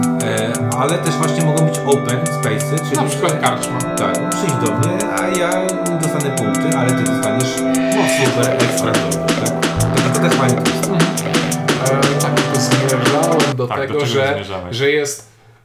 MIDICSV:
0, 0, Header, 1, 7, 480
1, 0, Start_track
1, 0, Tempo, 342857
1, 45, Time_signature, 4, 2, 24, 8
1, 18932, End_track
2, 0, Start_track
2, 0, Title_t, "Ambient pad"
2, 0, Program_c, 0, 92
2, 0, Note_on_c, 0, 59, 77
2, 0, Note_on_c, 0, 67, 66
2, 0, Note_on_c, 0, 76, 75
2, 485, Note_on_c, 0, 74, 86
2, 1325, Note_off_c, 0, 76, 0
2, 3884, Note_on_c, 0, 62, 67
2, 4015, Note_on_c, 0, 76, 83
2, 4171, Note_on_c, 0, 65, 78
2, 4497, Note_off_c, 0, 67, 0
2, 4927, Note_off_c, 0, 74, 0
2, 5421, Note_off_c, 0, 59, 0
2, 7724, Note_on_c, 0, 60, 85
2, 7725, Note_off_c, 0, 65, 0
2, 8067, Note_on_c, 0, 67, 84
2, 9261, Note_off_c, 0, 62, 0
2, 11565, Note_off_c, 0, 60, 0
2, 11565, Note_on_c, 0, 59, 69
2, 15966, Note_on_c, 0, 74, 82
2, 16050, Note_off_c, 0, 76, 0
2, 18932, Note_off_c, 0, 59, 0
2, 18932, Note_off_c, 0, 67, 0
2, 18932, Note_off_c, 0, 74, 0
2, 18932, End_track
3, 0, Start_track
3, 0, Title_t, "Synth drone"
3, 0, Program_c, 1, 95
3, 0, Note_on_c, 1, 59, 70
3, 0, Note_on_c, 1, 67, 70
3, 45, Note_on_c, 1, 50, 80
3, 45, Note_on_c, 1, 74, 83
3, 3829, Note_off_c, 1, 59, 0
3, 3829, Note_off_c, 1, 67, 0
3, 3847, Note_off_c, 1, 50, 0
3, 3847, Note_off_c, 1, 74, 0
3, 3885, Note_on_c, 1, 53, 78
3, 3885, Note_on_c, 1, 62, 70
3, 3885, Note_on_c, 1, 69, 71
3, 3885, Note_on_c, 1, 76, 86
3, 7687, Note_off_c, 1, 53, 0
3, 7687, Note_off_c, 1, 62, 0
3, 7687, Note_off_c, 1, 69, 0
3, 7687, Note_off_c, 1, 76, 0
3, 7724, Note_on_c, 1, 52, 76
3, 7724, Note_on_c, 1, 60, 72
3, 7725, Note_on_c, 1, 67, 71
3, 7725, Note_on_c, 1, 76, 86
3, 11526, Note_off_c, 1, 52, 0
3, 11526, Note_off_c, 1, 60, 0
3, 11526, Note_off_c, 1, 67, 0
3, 11526, Note_off_c, 1, 76, 0
3, 11565, Note_on_c, 1, 52, 77
3, 11565, Note_on_c, 1, 59, 68
3, 11565, Note_on_c, 1, 67, 71
3, 11565, Note_on_c, 1, 76, 90
3, 15367, Note_off_c, 1, 52, 0
3, 15367, Note_off_c, 1, 76, 0
3, 15405, Note_on_c, 1, 50, 79
3, 15405, Note_on_c, 1, 74, 85
3, 18932, Note_off_c, 1, 50, 0
3, 18932, Note_off_c, 1, 59, 0
3, 18932, Note_off_c, 1, 67, 0
3, 18932, Note_off_c, 1, 74, 0
3, 18932, End_track
4, 0, Start_track
4, 0, Title_t, "Detuned saw bass"
4, 0, Program_c, 2, 39
4, 11565, Note_on_c, 2, 28, 99
4, 12266, Note_off_c, 2, 28, 0
4, 12525, Note_on_c, 2, 31, 94
4, 13226, Note_off_c, 2, 31, 0
4, 13245, Note_on_c, 2, 28, 93
4, 13466, Note_off_c, 2, 28, 0
4, 13485, Note_on_c, 2, 28, 98
4, 14186, Note_off_c, 2, 28, 0
4, 14205, Note_on_c, 2, 35, 99
4, 15386, Note_off_c, 2, 35, 0
4, 15404, Note_on_c, 2, 31, 98
4, 16106, Note_off_c, 2, 31, 0
4, 16365, Note_on_c, 2, 35, 97
4, 17066, Note_off_c, 2, 35, 0
4, 17084, Note_on_c, 2, 31, 99
4, 17306, Note_off_c, 2, 31, 0
4, 17324, Note_on_c, 2, 31, 97
4, 18025, Note_off_c, 2, 31, 0
4, 18045, Note_on_c, 2, 33, 94
4, 18746, Note_off_c, 2, 33, 0
4, 18765, Note_on_c, 2, 38, 92
4, 18932, Note_off_c, 2, 38, 0
4, 18932, End_track
5, 0, Start_track
5, 0, Title_t, "Reverse cymbal"
5, 0, Program_c, 3, 119
5, 10604, Note_on_c, 3, 60, 74
5, 11565, Note_off_c, 3, 60, 0
5, 18932, End_track
6, 0, Start_track
6, 0, Title_t, "Riser"
6, 0, Program_c, 4, 103
6, 11564, Note_on_c, 4, 60, 80
6, 18932, Note_off_c, 4, 60, 0
6, 18932, End_track
7, 0, Start_track
7, 0, Title_t, "Drums"
7, 45, Note_on_c, 9, 42, 73
7, 185, Note_off_c, 9, 42, 0
7, 285, Note_on_c, 9, 42, 84
7, 425, Note_off_c, 9, 42, 0
7, 525, Note_on_c, 9, 42, 73
7, 665, Note_off_c, 9, 42, 0
7, 765, Note_on_c, 9, 42, 83
7, 905, Note_off_c, 9, 42, 0
7, 1005, Note_on_c, 9, 42, 76
7, 1145, Note_off_c, 9, 42, 0
7, 1245, Note_on_c, 9, 42, 85
7, 1385, Note_off_c, 9, 42, 0
7, 1485, Note_on_c, 9, 42, 74
7, 1625, Note_off_c, 9, 42, 0
7, 1725, Note_on_c, 9, 42, 84
7, 1865, Note_off_c, 9, 42, 0
7, 1965, Note_on_c, 9, 42, 71
7, 2105, Note_off_c, 9, 42, 0
7, 2205, Note_on_c, 9, 42, 85
7, 2345, Note_off_c, 9, 42, 0
7, 2445, Note_on_c, 9, 42, 70
7, 2585, Note_off_c, 9, 42, 0
7, 2685, Note_on_c, 9, 42, 80
7, 2825, Note_off_c, 9, 42, 0
7, 2925, Note_on_c, 9, 42, 73
7, 3065, Note_off_c, 9, 42, 0
7, 3165, Note_on_c, 9, 42, 85
7, 3305, Note_off_c, 9, 42, 0
7, 3405, Note_on_c, 9, 42, 71
7, 3545, Note_off_c, 9, 42, 0
7, 3645, Note_on_c, 9, 42, 82
7, 3785, Note_off_c, 9, 42, 0
7, 3885, Note_on_c, 9, 42, 73
7, 4025, Note_off_c, 9, 42, 0
7, 4125, Note_on_c, 9, 42, 88
7, 4265, Note_off_c, 9, 42, 0
7, 4365, Note_on_c, 9, 42, 70
7, 4505, Note_off_c, 9, 42, 0
7, 4605, Note_on_c, 9, 42, 86
7, 4745, Note_off_c, 9, 42, 0
7, 4845, Note_on_c, 9, 42, 74
7, 4985, Note_off_c, 9, 42, 0
7, 5085, Note_on_c, 9, 42, 86
7, 5225, Note_off_c, 9, 42, 0
7, 5325, Note_on_c, 9, 42, 73
7, 5465, Note_off_c, 9, 42, 0
7, 5565, Note_on_c, 9, 42, 85
7, 5705, Note_off_c, 9, 42, 0
7, 5805, Note_on_c, 9, 42, 74
7, 5945, Note_off_c, 9, 42, 0
7, 6045, Note_on_c, 9, 42, 91
7, 6185, Note_off_c, 9, 42, 0
7, 6285, Note_on_c, 9, 42, 74
7, 6425, Note_off_c, 9, 42, 0
7, 6525, Note_on_c, 9, 42, 83
7, 6665, Note_off_c, 9, 42, 0
7, 6765, Note_on_c, 9, 42, 76
7, 6905, Note_off_c, 9, 42, 0
7, 7005, Note_on_c, 9, 42, 89
7, 7145, Note_off_c, 9, 42, 0
7, 7245, Note_on_c, 9, 42, 77
7, 7385, Note_off_c, 9, 42, 0
7, 7485, Note_on_c, 9, 42, 83
7, 7625, Note_off_c, 9, 42, 0
7, 7725, Note_on_c, 9, 42, 76
7, 7865, Note_off_c, 9, 42, 0
7, 7965, Note_on_c, 9, 42, 92
7, 8105, Note_off_c, 9, 42, 0
7, 8205, Note_on_c, 9, 42, 78
7, 8345, Note_off_c, 9, 42, 0
7, 8445, Note_on_c, 9, 42, 90
7, 8585, Note_off_c, 9, 42, 0
7, 8685, Note_on_c, 9, 42, 80
7, 8825, Note_off_c, 9, 42, 0
7, 8925, Note_on_c, 9, 42, 95
7, 9065, Note_off_c, 9, 42, 0
7, 9165, Note_on_c, 9, 42, 83
7, 9305, Note_off_c, 9, 42, 0
7, 9405, Note_on_c, 9, 42, 92
7, 9545, Note_off_c, 9, 42, 0
7, 9645, Note_on_c, 9, 42, 82
7, 9785, Note_off_c, 9, 42, 0
7, 9885, Note_on_c, 9, 42, 94
7, 10025, Note_off_c, 9, 42, 0
7, 10125, Note_on_c, 9, 42, 78
7, 10265, Note_off_c, 9, 42, 0
7, 10365, Note_on_c, 9, 42, 93
7, 10505, Note_off_c, 9, 42, 0
7, 10605, Note_on_c, 9, 42, 79
7, 10745, Note_off_c, 9, 42, 0
7, 10845, Note_on_c, 9, 42, 94
7, 10985, Note_off_c, 9, 42, 0
7, 11085, Note_on_c, 9, 42, 81
7, 11225, Note_off_c, 9, 42, 0
7, 11325, Note_on_c, 9, 42, 93
7, 11465, Note_off_c, 9, 42, 0
7, 11565, Note_on_c, 9, 38, 47
7, 11565, Note_on_c, 9, 42, 82
7, 11705, Note_off_c, 9, 38, 0
7, 11705, Note_off_c, 9, 42, 0
7, 11805, Note_on_c, 9, 42, 93
7, 11805, Note_on_c, 9, 69, 60
7, 11925, Note_on_c, 9, 37, 35
7, 11945, Note_off_c, 9, 42, 0
7, 11945, Note_off_c, 9, 69, 0
7, 12045, Note_on_c, 9, 38, 48
7, 12045, Note_on_c, 9, 42, 76
7, 12065, Note_off_c, 9, 37, 0
7, 12165, Note_on_c, 9, 37, 36
7, 12185, Note_off_c, 9, 38, 0
7, 12185, Note_off_c, 9, 42, 0
7, 12285, Note_on_c, 9, 42, 94
7, 12285, Note_on_c, 9, 69, 57
7, 12305, Note_off_c, 9, 37, 0
7, 12425, Note_off_c, 9, 42, 0
7, 12425, Note_off_c, 9, 69, 0
7, 12525, Note_on_c, 9, 38, 48
7, 12525, Note_on_c, 9, 42, 82
7, 12665, Note_off_c, 9, 38, 0
7, 12665, Note_off_c, 9, 42, 0
7, 12765, Note_on_c, 9, 42, 98
7, 12765, Note_on_c, 9, 69, 58
7, 12905, Note_off_c, 9, 42, 0
7, 12905, Note_off_c, 9, 69, 0
7, 13005, Note_on_c, 9, 38, 52
7, 13005, Note_on_c, 9, 42, 81
7, 13125, Note_on_c, 9, 37, 38
7, 13145, Note_off_c, 9, 38, 0
7, 13145, Note_off_c, 9, 42, 0
7, 13245, Note_on_c, 9, 42, 92
7, 13245, Note_on_c, 9, 69, 57
7, 13265, Note_off_c, 9, 37, 0
7, 13385, Note_off_c, 9, 42, 0
7, 13385, Note_off_c, 9, 69, 0
7, 13485, Note_on_c, 9, 38, 52
7, 13485, Note_on_c, 9, 42, 78
7, 13625, Note_off_c, 9, 38, 0
7, 13625, Note_off_c, 9, 42, 0
7, 13725, Note_on_c, 9, 42, 91
7, 13725, Note_on_c, 9, 69, 56
7, 13865, Note_off_c, 9, 42, 0
7, 13865, Note_off_c, 9, 69, 0
7, 13965, Note_on_c, 9, 38, 52
7, 13965, Note_on_c, 9, 42, 75
7, 14085, Note_on_c, 9, 37, 36
7, 14105, Note_off_c, 9, 38, 0
7, 14105, Note_off_c, 9, 42, 0
7, 14205, Note_on_c, 9, 42, 91
7, 14205, Note_on_c, 9, 69, 56
7, 14225, Note_off_c, 9, 37, 0
7, 14345, Note_off_c, 9, 42, 0
7, 14345, Note_off_c, 9, 69, 0
7, 14445, Note_on_c, 9, 38, 54
7, 14445, Note_on_c, 9, 42, 81
7, 14585, Note_off_c, 9, 38, 0
7, 14585, Note_off_c, 9, 42, 0
7, 14685, Note_on_c, 9, 42, 93
7, 14685, Note_on_c, 9, 69, 59
7, 14805, Note_on_c, 9, 37, 34
7, 14825, Note_off_c, 9, 42, 0
7, 14825, Note_off_c, 9, 69, 0
7, 14925, Note_on_c, 9, 38, 59
7, 14925, Note_on_c, 9, 42, 80
7, 14945, Note_off_c, 9, 37, 0
7, 15065, Note_off_c, 9, 38, 0
7, 15065, Note_off_c, 9, 42, 0
7, 15165, Note_on_c, 9, 37, 47
7, 15165, Note_on_c, 9, 42, 91
7, 15165, Note_on_c, 9, 69, 56
7, 15305, Note_off_c, 9, 37, 0
7, 15305, Note_off_c, 9, 42, 0
7, 15305, Note_off_c, 9, 69, 0
7, 15405, Note_on_c, 9, 38, 58
7, 15405, Note_on_c, 9, 42, 75
7, 15545, Note_off_c, 9, 38, 0
7, 15545, Note_off_c, 9, 42, 0
7, 15645, Note_on_c, 9, 42, 92
7, 15645, Note_on_c, 9, 69, 54
7, 15765, Note_on_c, 9, 37, 34
7, 15785, Note_off_c, 9, 42, 0
7, 15785, Note_off_c, 9, 69, 0
7, 15885, Note_on_c, 9, 38, 58
7, 15885, Note_on_c, 9, 42, 74
7, 15905, Note_off_c, 9, 37, 0
7, 16005, Note_on_c, 9, 37, 34
7, 16025, Note_off_c, 9, 38, 0
7, 16025, Note_off_c, 9, 42, 0
7, 16125, Note_on_c, 9, 42, 93
7, 16125, Note_on_c, 9, 69, 54
7, 16145, Note_off_c, 9, 37, 0
7, 16265, Note_off_c, 9, 42, 0
7, 16265, Note_off_c, 9, 69, 0
7, 16365, Note_on_c, 9, 38, 62
7, 16365, Note_on_c, 9, 42, 78
7, 16505, Note_off_c, 9, 38, 0
7, 16505, Note_off_c, 9, 42, 0
7, 16605, Note_on_c, 9, 42, 91
7, 16605, Note_on_c, 9, 69, 55
7, 16745, Note_off_c, 9, 42, 0
7, 16745, Note_off_c, 9, 69, 0
7, 16845, Note_on_c, 9, 38, 66
7, 16845, Note_on_c, 9, 42, 77
7, 16965, Note_on_c, 9, 37, 36
7, 16985, Note_off_c, 9, 38, 0
7, 16985, Note_off_c, 9, 42, 0
7, 17085, Note_on_c, 9, 42, 87
7, 17085, Note_on_c, 9, 69, 58
7, 17105, Note_off_c, 9, 37, 0
7, 17225, Note_off_c, 9, 42, 0
7, 17225, Note_off_c, 9, 69, 0
7, 17325, Note_on_c, 9, 38, 66
7, 17325, Note_on_c, 9, 42, 74
7, 17465, Note_off_c, 9, 38, 0
7, 17465, Note_off_c, 9, 42, 0
7, 17565, Note_on_c, 9, 42, 87
7, 17565, Note_on_c, 9, 69, 56
7, 17705, Note_off_c, 9, 42, 0
7, 17705, Note_off_c, 9, 69, 0
7, 17805, Note_on_c, 9, 38, 65
7, 17805, Note_on_c, 9, 42, 73
7, 17925, Note_on_c, 9, 37, 35
7, 17945, Note_off_c, 9, 38, 0
7, 17945, Note_off_c, 9, 42, 0
7, 18045, Note_on_c, 9, 42, 85
7, 18045, Note_on_c, 9, 69, 57
7, 18065, Note_off_c, 9, 37, 0
7, 18185, Note_off_c, 9, 42, 0
7, 18185, Note_off_c, 9, 69, 0
7, 18285, Note_on_c, 9, 38, 69
7, 18285, Note_on_c, 9, 42, 75
7, 18425, Note_off_c, 9, 38, 0
7, 18425, Note_off_c, 9, 42, 0
7, 18525, Note_on_c, 9, 42, 87
7, 18525, Note_on_c, 9, 69, 58
7, 18645, Note_off_c, 9, 69, 0
7, 18645, Note_on_c, 9, 37, 32
7, 18645, Note_on_c, 9, 69, 26
7, 18665, Note_off_c, 9, 42, 0
7, 18765, Note_on_c, 9, 38, 72
7, 18765, Note_on_c, 9, 42, 74
7, 18785, Note_off_c, 9, 37, 0
7, 18785, Note_off_c, 9, 69, 0
7, 18905, Note_off_c, 9, 38, 0
7, 18905, Note_off_c, 9, 42, 0
7, 18932, End_track
0, 0, End_of_file